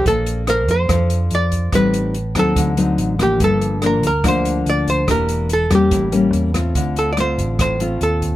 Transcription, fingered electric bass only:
X:1
M:4/4
L:1/8
Q:1/4=143
K:Bb
V:1 name="Fingered electric bass" clef=bass
B,,,3 F,, F,,2 F,,2 | A,,,3 E,, D,,2 A,,,2 | G,,,3 D,, D,,2 D,,2 | =E,,,3 =E,, A,,,2 E,,2 |
D,,3 A,,, A,,,2 E,,2 |]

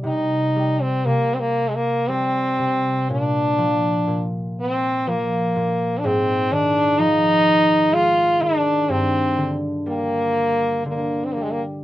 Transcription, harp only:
X:1
M:3/4
L:1/8
Q:1/4=61
K:Cm
V:1 name="Harp" clef=bass
C, G, C,2 G, C, | B,, F, B,,2 F, B,, | A,, E, F,2 A, E, | G,, D, G,2 D, G, |]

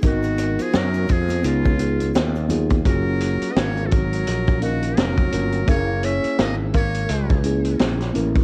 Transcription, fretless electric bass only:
X:1
M:4/4
L:1/16
Q:"Swing 16ths" 1/4=85
K:F#
V:1 name="Fretless electric bass" clef=bass
G,,,3 z F,,2 E,,2 C,,4 D,,4 | F,,,3 z G,,,4 A,,,4 E,,,2 =G,,,2 | F,,,3 z G,,,4 C,,4 A,,,2 =A,,,2 |]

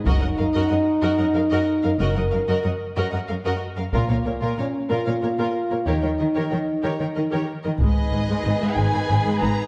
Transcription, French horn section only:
X:1
M:6/8
L:1/8
Q:3/8=62
K:Ebm
V:1 name="French horn section"
E6 | B3 z3 | B,2 D F3 | E4- E z |
[K:G#m] [G,B,]6 |]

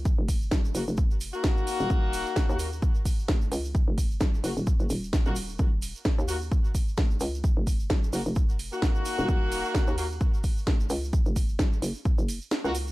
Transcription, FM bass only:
X:1
M:4/4
L:1/16
Q:"Swing 16ths" 1/4=130
K:Ebm
V:1 name="FM bass" clef=bass
D,, F,,,3 E,,,2 G,,, F,,,4 z4 E,,, | E,,,3 z2 E,,3 z4 F,,,2 D,,2- | D,, F,,,3 E,,,2 G,,, E,,,2 G,,, E,,,3 E,,,3 | E,,,3 z2 E,,3 z4 F,,,2 D,,2- |
D,, F,,,3 E,,,2 G,,, F,,,4 z4 E,,, | E,,,3 z2 E,,3 z4 F,,,2 D,,2- | D,, F,,,3 E,,,2 G,,, z2 G,,,2 z2 D,,3 |]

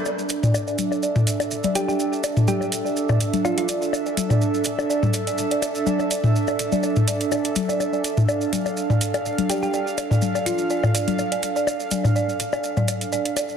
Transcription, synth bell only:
X:1
M:4/4
L:1/16
Q:"Swing 16ths" 1/4=124
K:Dm
V:1 name="Synth bell"
d z2 d z d z2 d z d z2 d z d | z2 d z d z2 d z d z2 d z d z | z d z d z2 d z d z2 d z d z2 | d z d z2 d z d z2 d z d z2 d |
z d z2 d z d z2 d z d z2 d z | d z2 d z d z2 d z d z2 d z d | z2 d z d z2 d z d z2 d z d z |]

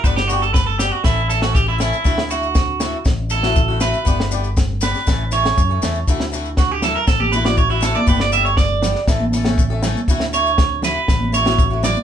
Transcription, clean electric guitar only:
X:1
M:4/4
L:1/16
Q:1/4=120
K:D
V:1 name="Clean electric guitar"
B G F A B A G F E2 A F G E E2- | E2 F6 z2 A4 B2- | B4 z2 B4 c6 | z4 F G A _B A G =B d c E A d |
B d e c d4 z8 | z2 c4 B4 c4 d2 |]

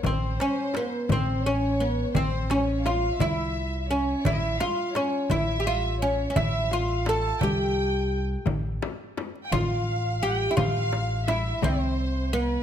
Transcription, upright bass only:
X:1
M:6/8
L:1/8
Q:3/8=57
K:none
V:1 name="Upright bass" clef=bass
A,,, z2 A,,,3 | A,,,3 C,,3 | A,,, z2 A,,,3 | A,,,3 C,,3 |
A,,, z2 A,,,3 | A,,,3 C,,3 |]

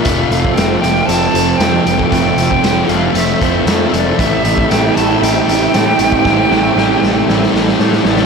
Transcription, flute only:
X:1
M:4/4
L:1/8
Q:1/4=116
K:Flyd
V:1 name="Flute"
e f g g a2 g2 | g3 f e2 z d | e2 g a g4- | g6 z d |]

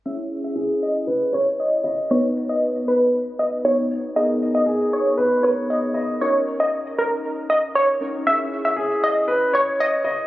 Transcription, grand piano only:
X:1
M:4/4
L:1/8
Q:1/4=117
K:C#dor
V:1 name="Grand piano"
z2 G2 B c2 d- | d z6 z | z2 G2 B c2 d- | d z6 z |
z2 G2 B c2 d |]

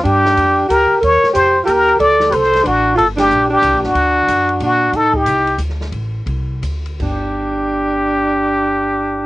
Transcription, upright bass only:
X:1
M:3/4
L:1/8
Q:"Swing" 1/4=184
K:Gm
V:1 name="Upright bass" clef=bass
G,,2 F,,2 D,, z | E,, z F,,2 E,,2 | D,,2 C,,2 A,,,2 | G,,,2 B,,,2 (3C,, B,,, G,,, |
D,,2 ^F,,2 B,,2 | A,,2 C,,2 D,,2 | A,,,2 C,,2 D,,2 | G,,,6- |
G,,,6 |]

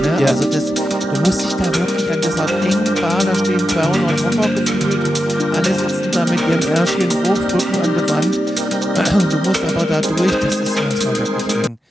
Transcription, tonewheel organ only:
X:1
M:4/4
L:1/16
Q:"Swing 16ths" 1/4=123
K:Cm
V:1 name="Tonewheel organ"
[CEGB]2 [CEGB] z3 [CEGB] [CEGB]8- [CEGB] | z2 [DFGB]4 [DFGB] [DFGB]2 z [DFGB]6- | [DFGB]2 [DFGB] z3 [DFGB] [DFGB]8- [DFGB] | z2 [CEGB]4 [CEGB] [CEGB]2 z [CEGB]6- |
[CEGB]2 [CEGB] z3 [CEGB] [CEGB]8- [CEGB] | z2 [CEAc]4 [CEAc] [CEAc]2 z [CEAc]6 |]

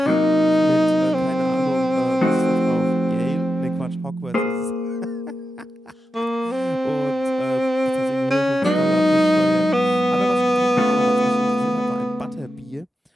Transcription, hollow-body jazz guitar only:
X:1
M:4/4
L:1/8
Q:"Swing" 1/4=56
K:Bbm
V:1 name="Hollow-body jazz guitar"
[C,G,B,E]4 [F,=A,EG]4 | [B,Ac]8 | [A,,G,_CE]4 [D,=A,CF]4 |]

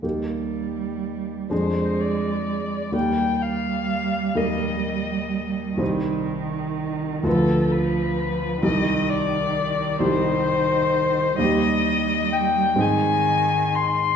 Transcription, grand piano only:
X:1
M:6/8
L:1/8
Q:3/8=42
K:Cm
V:1 name="Grand piano"
[E,,B,EG]3 [F,,A,DA]3 | [E,,G,B,B]3 [E,,G,B,B]3 | [C,,G,Ec]3 [D,,F,F=B]3 | [C,,G,EG]3 [C,,G,EG]3 |
[K:Eb] [E,,G,EG]3 [A,,CEA]3 |]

